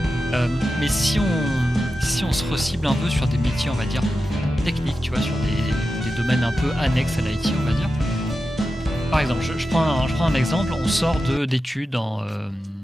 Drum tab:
HH |o-o-o-o-o-o-o-o-|o-o-o-o-o-o-o---|o-o-o-o-o-o-o-o-|o-o-o-o-o-o-o-o-|
SD |----o-------o---|----o-------ooo-|----o-------o---|----o-------o---|
FT |----------------|---------------o|----------------|----------------|
BD |o-----o-o-----o-|o-----o-o-------|o-----o-o-----o-|o-----o-o-----o-|

HH |o-o-o-o-o-o-o-o-|
SD |----o-------o---|
FT |----------------|
BD |o-----o-o-----o-|